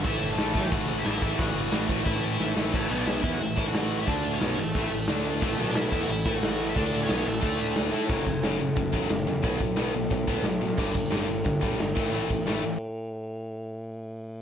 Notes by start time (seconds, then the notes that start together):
0.00 A2 F#5, crash
0.04 A1 E3 A3 E4, kick
0.08 E5
0.22 G1, crash
0.32 A4 A5
0.37 A1 A2 E3 A3, snare, crash
0.54 A2 E3 A3, kick, crash
0.64 G4 G5
0.71 A1 A2 E3 A3 F#4 F#5, kick, crash
0.89 crash
0.98 E4 E5
1.04 A1 A2 E3 A3, snare, crash
1.22 A1 A2 E3 A3 E4 E5, kick, crash
1.37 A1 A2 E3 A3 F#4 F#5, kick, crash
1.54 G1, crash
1.72 A1 A2 E3 A3, snare, crash
1.89 A2 E3 A3, kick, crash
2.05 A1 A2 E3 A3 E4 E5, kick, crash
2.23 crash
2.38 A1 A2 E3 A3, snare
2.55 A1 A2 E3 A3, snare
2.72 A1 A2 E3 A3 A4, kick, crash
2.90 B1 B2 F#3 B3, crash
2.97 D4 D5
3.06 E4 E5, snare, crash
3.23 E2 E3 B3 E4, kick, crash
3.33 F#4 F#5
3.40 A1 A2 E3 E5, crash
3.44 E4
3.56 A1 A2 E3 A3, kick, crash
3.67 F#4 F#5
3.74 snare, crash
3.91 crash
4.02 E4 E5
4.07 D2 D3 A3 D4 D5, kick, crash
4.25 crash
4.34 C#4 C#5
4.40 B1 B2 F#3 B3, snare, crash
4.57 A1 A2 E3 A3 A4, crash
4.75 A1 A2 E3 A3, kick, crash
4.92 A1 A2 E3, crash
5.08 D2 D3 A3 D4, snare, crash
5.25 crash
5.42 A1 A2 E3 A3 A4, kick, crash
5.58 B1 B2 F#3 B3, crash
5.69 D4 D5
5.75 E4 E5, snare, crash
5.92 E2 E3 B3 E4, kick, crash
6.01 F#4 F#5
6.08 A1 A2 E3 E4 E5, crash
6.25 A1 A2 E3 A3, kick, crash
6.35 F#4 F#5
6.43 snare, crash
6.59 crash
6.69 E4 E5
6.75 D2 D3 A3 D4, kick, crash
6.80 D5
6.93 crash
7.01 C#4 C#5
7.09 B1 B2 F#3 B3, snare, crash
7.25 A1 A2 E3 A3 A4, crash
7.41 D2 D3 A3 D4, kick, crash
7.59 crash
7.76 snare, crash
7.93 A2 A3 E4 A4, snare
8.08 F#1 F#2 C#3 F#3, kick, crash
8.26 F#1 F#2 C#3, kick
8.42 F#1 F#2 C#3 F#3, snare, open hi-hat
8.60 F#1 F#2 C#3
8.76 F#1 F#2 C#3, kick, open hi-hat
8.92 A1 F#2 C#3 F#3, kick
9.09 F#1 F#2 C#3, snare, open hi-hat
9.25 E2 F#2 C#3
9.43 B1 B2 F#3 B3, kick, open hi-hat
9.60 B1 B2 F#3, kick
9.76 B1 B2 F#3 B3, snare, open hi-hat
9.93 B1 B2 F#3
10.10 B1 B2 F#3, kick, open hi-hat
10.27 D2 B2 F#3 B3, kick
10.43 B1 B2 F#3, snare, open hi-hat
10.61 A2 B2 F#3
10.78 G1 G2 D3 G3, kick, crash
10.94 G1 G2 D3, kick
11.11 G1 G2 D3 G3, snare, open hi-hat
11.28 G1 G2 D3
11.44 G1 G2 D3, kick, open hi-hat
11.61 B1 G2 D3 G3, kick
11.79 G1 G2 D3, snare, open hi-hat
11.96 A1 A2 E3 A3, kick, crash
12.11 A1 A2 E3 A3
12.30 A1 A2 E3, kick
12.47 A1 A2 E3 A3, snare, open hi-hat
12.63 A1 A2 E3